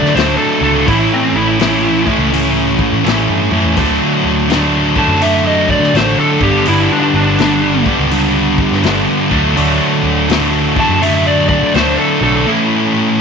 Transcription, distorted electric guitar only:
Already playing: D3 F#3 A3 D4
0.15 D3 F#3 A3 D4
0.62 D3 F#3 A3 D4
0.89 A2 E3 A3 C#4 E4
1.60 A2 E3 A3 C#4 E4
2.07 A2 E3 A3 C#4 E4
2.32 A2 E3 A3 C#4 E4
3.04 A2 E3 A3 C#4 E4
3.52 A2 E3 A3 C#4 E4
3.77 D3 F#3 A3 D4
4.50 D3 F#3 A3 D4
4.97 D3 F#3 A3 D4
5.22 D3 F#3 A3 D4
5.95 D3 F#3 A3 D4
6.41 G2 D3 G3 B3 D4
6.67 G2 D3 G3 B3 D4
7.39 G2 D3 G3 B3 D4
7.86 G2 D3 G3 B3 D4
8.12 G2 D3 G3 B3 D4
8.84 G2 D3 G3 B3 D4
9.30 D3 F#3 A3 D4
9.57 D3 F#3 A3 D4
10.30 D3 F#3 A3 D4
10.76 D3 F#3 A3 D4
11.02 D3 F#3 A3 D4
11.75 D3 F#3 A3 D4
12.21 D3 F#3 A3 D4
12.46 A2 E3 A3 C#4 E4

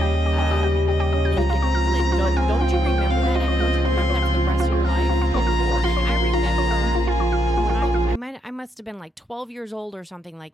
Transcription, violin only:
Already playing: D#5
0.88 D#5
1.37 A#5
2.37 G#5
2.61 G5
3.11 F5
3.35 D#5
3.86 C6
4.85 A#5
5.35 A#5
5.84 C6
6.34 A#5
7.08 G#5

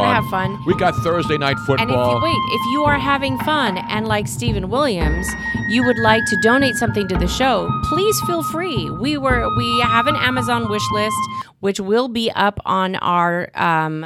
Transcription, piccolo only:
Already playing: C6
0.70 D#6
1.50 F6
1.77 D#6
2.04 C6
2.84 A#5
5.01 A#6
5.82 G#6
5.90 A#6
5.97 G#6
6.83 F6 G#6
7.11 D#6 F6
9.29 D#6
10.10 F6
10.37 D#6
10.58 D#6
10.64 C6

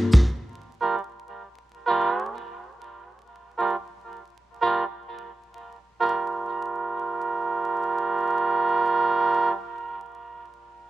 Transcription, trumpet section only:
0.81 G3 F4 A#4
1.86 G3 F4 A#4
3.58 G3 F4 A#4
4.61 G3 F4 A#4
6.00 G3 F4 A#4

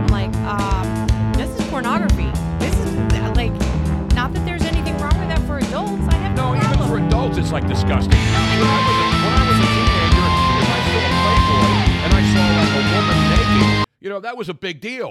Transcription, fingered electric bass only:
0.08 A2
0.34 A2
0.59 A2
1.09 A2
1.96 G3
2.09 C2
2.33 E2
2.97 A2
3.35 A1
3.60 C2
3.73 D#2
4.11 E2
4.36 E2
4.61 E2
5.11 E2
5.99 D2
6.12 G2
6.36 B2
7.00 E3
7.38 E2
7.62 G2
7.75 G2
8.12 A2
8.50 A2
8.87 A2
9.12 E2
9.50 A2
9.87 F#2
10.12 F2
10.50 B2
10.86 F2
11.11 F2
11.49 G#2
11.87 F2
12.11 G#2
12.48 G#2
12.86 G#2
13.11 D#2
13.48 G#2

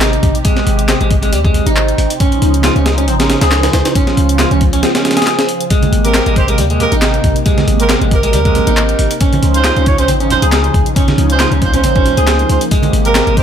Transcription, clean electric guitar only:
Already playing: D#4
0.45 G#3
0.89 C4
1.01 G#3
1.23 G#3
1.33 G3
1.45 G#3
1.67 D#4
2.20 C#4
2.64 F4
2.76 C#4
2.98 C#4
3.08 C4
3.20 C#4
3.42 G#4
3.96 C#4
4.39 F4
4.51 C#4
4.73 C#4
4.83 C4
4.95 C#4
5.17 G#4
5.71 G#3
6.15 C4
6.27 G#3
6.49 G#3
6.59 G3
6.71 G#3
6.92 D#4
7.46 G#3
7.90 C4
8.02 G#3
8.23 G#3
8.33 G3
8.45 G#3
8.67 D#4
9.21 C#4
9.65 F4
9.77 C#4
9.98 C#4
10.08 C4
10.21 C#4
10.42 G#4
10.96 C#4
11.40 F4
11.52 C#4
11.74 C#4
11.84 C4
11.96 C#4
12.18 G#4
12.72 G#3
13.15 C4
13.27 G#3

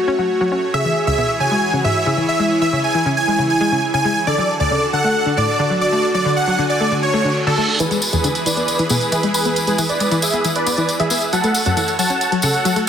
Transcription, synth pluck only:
0.08 C#4
0.19 F#3
0.41 F#3
0.52 C#4
0.74 C#3
0.85 E3
1.07 C#2
1.18 B2
1.40 C#3
1.51 G#3
1.73 C#3
1.84 G#2
2.06 C#3
2.17 E3
2.40 G#3
2.62 E3
2.73 C#3
2.95 E3
3.06 C#3
3.28 G#3
3.39 C#3
3.61 G#3
3.72 C#3
3.94 C#3
4.05 G#3
4.27 D3
4.38 F#3
4.60 D2
4.71 C#3
4.93 D3
5.04 A3
5.26 D3
5.37 A2
5.59 D3
5.70 F#3
5.92 A3
6.14 F#3
6.25 D3
6.48 F#3
6.59 D3
6.81 A3
6.92 D3
7.14 A3
7.25 D3
7.47 D3
7.58 A3
7.80 E3
7.91 G#3
8.13 E2
8.24 D3
8.46 E3
8.57 B3
8.79 E3
8.90 B2
9.12 E3
9.23 G#3
9.45 B3
9.67 G#3
9.78 E3
10.00 G#3
10.11 E3
10.34 B3
10.45 E3
10.67 B3
10.78 E3
11.00 E3
11.11 B3
11.33 F#3
11.44 A3
11.66 F#2
11.77 E3
11.99 F#3
12.10 C#4
12.32 F#3
12.43 C#3
12.65 F#3
12.76 A3

